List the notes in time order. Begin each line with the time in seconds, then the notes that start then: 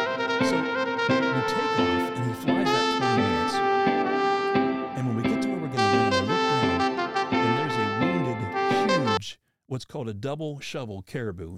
0.07 C5
0.18 A#4
0.28 A#4
0.40 C4 E4 A4 C5
0.52 A#4
0.63 A#4
0.76 C5
0.86 A#4
0.97 A#4
1.09 C4 E4 G4 C5
1.21 A#4
1.33 A4
1.78 C4 F4 A4
2.48 C4 F4 A4
2.66 A4
3.01 G4
3.17 B3 D4 G4 A4
3.53 G4
3.87 B3 D4 E4
4.05 G4
4.55 C4 E4 G4
5.24 C4 E4 G4
5.77 G4
5.93 C4 E4 G4
6.11 C5
6.28 A4
6.63 C4 E4 G4
6.80 G4
6.98 F4
7.15 G4
7.32 C4 F4 A4
7.68 A4
8.01 C4 F4 C5
8.54 G4
8.71 B3 D4 G4
8.89 C5
9.06 A4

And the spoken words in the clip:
So we take off and he flies that 20 minutes. And when we get to where we're going to land, I look down and there's a wounded, huge, what's called a double shovel caribou.